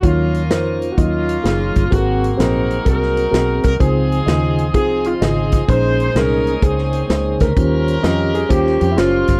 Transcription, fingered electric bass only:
X:1
M:4/4
L:1/8
Q:"Swing" 1/4=127
K:Ebdor
V:1 name="Fingered electric bass" clef=bass
E,,2 F,,2 E,,2 G,,, =G,,, | A,,,2 B,,,2 C,,2 _C,, =C,, | D,,2 E,,2 C,,2 A,,,2 | B,,,2 C,,2 D,,2 D,, =D,, |
E,,2 F,,2 E,, F,, G,,, =G,,, |]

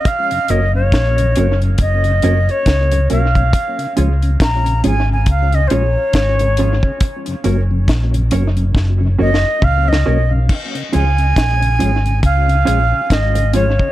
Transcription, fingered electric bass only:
X:1
M:4/4
L:1/16
Q:"Swing 16ths" 1/4=69
K:Dbmix
V:1 name="Fingered electric bass" clef=bass
z2 G,,,2 B,,,2 G,,,2 G,,,2 G,,, z D,,2 C,,2 | z2 D,,2 B,,,2 A,,,2 D,,2 B,,, z A,,,3 z | z2 G,,,2 B,,,2 G,,,2 G,,,2 G,,, z D,,2 C,,2 | z2 D,,2 B,,,2 A,,,2 D,,2 B,,, z A,,,3 z |]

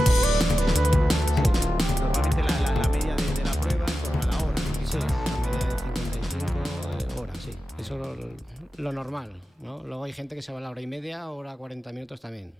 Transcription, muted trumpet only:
X:1
M:4/4
L:1/8
Q:"Swing 16ths" 1/4=173
K:Ddor
V:1 name="Muted trumpet"
B d2 B B2 A2 | F2 G2 F G2 A- | A z6 z | z4 z A2 B- |
B z6 z | z8 | z8 | z8 |]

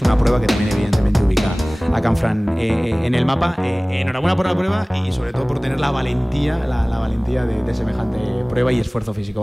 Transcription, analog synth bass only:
X:1
M:4/4
L:1/16
Q:1/4=136
K:F#mix
V:1 name="Analog synth bass" clef=bass
B,,,4- B,,, z B,,,2 B,,,2 B,,,2 B,,,2 D,,2 | E,,4- E,, z E,,2 E,,2 E,,2 E,,2 E,,2 | F,,4- F,, z F,,2 F,,2 F,,2 F,,2 A,,,2 | B,,,16- |
B,,,16 |]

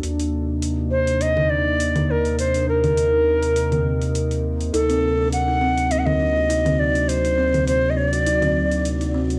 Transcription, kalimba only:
X:1
M:4/4
L:1/16
Q:"Swing 16ths" 1/4=102
K:none
V:1 name="Kalimba"
z16 | z16 | _E C z D z E C z C2 D ^F E C z D | z _E C z C2 D ^F E C z D z E C z |]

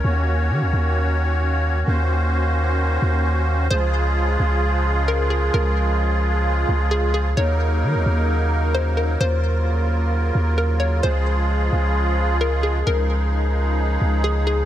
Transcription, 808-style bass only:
X:1
M:4/4
L:1/16
Q:1/4=131
K:Db
V:1 name="808-style bass" clef=bass
E,,4 E, E,, E,,8- E,,2 | E,,8- E,,2 E,,6 | D,,6 D,,8- D,,2 | D,,8- D,,2 D,,6 |
E,,4 E, E,, E,,8- E,,2 | E,,8- E,,2 E,,6 | D,,6 D,,8- D,,2 | D,,8- D,,2 D,,6 |]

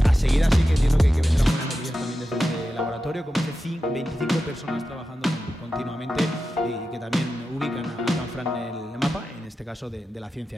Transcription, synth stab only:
X:1
M:4/4
L:1/16
Q:"Swing 16ths" 1/4=127
K:Ebm
V:1 name="Synth stab"
z16 | [B,FGe]2 z [B,FGe]4 [B,FGf] z8 | [B,FGe]2 z [B,FGf]2 z2 [B,FGe] z8 | [B,FGe]2 z [B,FGe]4 [B,FGf] z8 |
[B,FGe]2 z [B,FGf]2 z2 [B,FGe] z8 |]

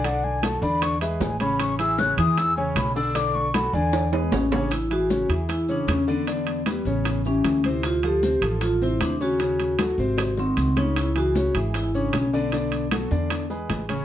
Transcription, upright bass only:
X:1
M:4/4
L:1/8
Q:1/4=154
K:A
V:1 name="Upright bass" clef=bass
B,,,3 E,,3 A,,,2- | A,,,3 E,,3 B,,,2- | B,,,3 E,,3 A,,,2- | A,,,3 E,,3 E,,2- |
E,,3 A,,,3 D,,2- | D,,3 A,,,3 ^D,,2- | ^D,,3 G,,,3 C,,2- | C,,3 G,,,3 B,,,2- |
B,,,3 E,,3 A,,,2 |]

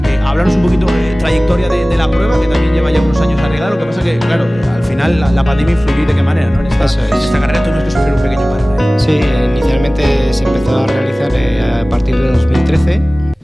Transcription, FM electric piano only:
X:1
M:4/4
L:1/16
Q:1/4=72
K:G#dor
V:1 name="FM electric piano"
z2 [B,G]2 [B,G]2 [DB]2 [Ec]3 [DB]3 [CA] [Ec]- | [Ec]3 z12 z | z2 [Fd]4 [Ge]2 [Fc]2 [DB]4 [CA]2 | [B,G]2 [Ec] [DB]4 z8 z |]
V:2 name="FM electric piano"
z2 [E,B,D]6 z6 [E,G,C]2 | z8 [E,G,C]2 z6 | z2 [F,A,B,C]6 z8 | z2 [F,B,CA]2 z8 [F,=C=E]2 z2 |]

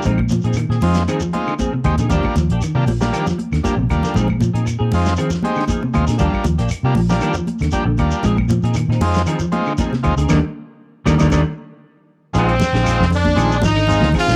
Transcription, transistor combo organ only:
X:1
M:4/4
L:1/16
Q:"Swing 16ths" 1/4=117
K:Bbmix
V:1 name="Transistor combo organ"
z6 [A,CEF]2 z2 [A,CEF]2 z2 [A,CEG] z | [G,B,DF]2 z3 [G,B,DF] z [G,B,DF]2 z3 [G,B,DF] z [G,B,DF]2 | z6 [A,CEF]2 z2 [A,CEG]2 z2 [A,CEF] z | [G,B,DF]2 z3 [G,B,DF] z [G,B,DF]2 z3 [G,B,DG] z [G,B,DF]2 |
z6 [A,CEF]2 z2 [A,CEF]2 z2 [A,CEF] z | [B,DE] z4 z [B,DE] [B,DE] [B,DE] z6 z | [A,CEF]2 z2 [A,CEF]2 z2 [A,CEA]2 z2 [A,CEF]2 z2 |]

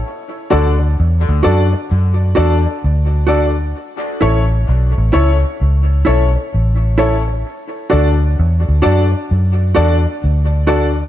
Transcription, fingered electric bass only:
X:1
M:4/4
L:1/16
Q:"Swing 16ths" 1/4=65
K:Dlyd
V:1 name="Fingered electric bass" clef=bass
z2 D,,2 E,, D,, F,, z F,,2 E,, z D,,4 | z2 A,,,2 B,,, A,,, C,, z C,,2 B,,, z A,,,4 | z2 D,,2 E,, D,, F,, z F,,2 E,, z D,,4 |]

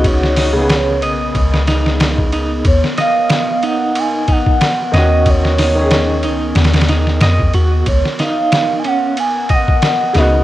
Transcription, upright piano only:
X:1
M:4/4
L:1/16
Q:"Swing 16ths" 1/4=92
K:Ebm
V:1 name="Upright piano"
[D,CG]3 [D,CA]12- [D,CA] | z12 z2 [E,DG]2- | [E,DG]3 [E,DA]12- [E,DA] | z12 z2 [D,CG]2 |]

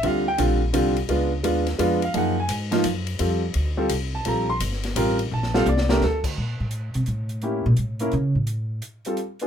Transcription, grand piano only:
X:1
M:3/4
L:1/8
Q:"Swing" 1/4=171
K:Bb
V:1 name="Grand piano"
[D,G,CFf] g [D,G,CF] z [D,G,CF] z | [_A,_CDF] z [A,CDF] z [A,CDF] f | [F,B,E_A_g] _a z [F,B,EF] z2 | [G,CFA] z2 [G,CFA] z a |
[G,CFAb] c' z2 [G,CFB] z | a [G,CFAf] d [A,DGB] A z | z6 | [B,^C=EG] z2 [B,CEB] z2 |
z3 [G,CFA] z [_CDF_A] |]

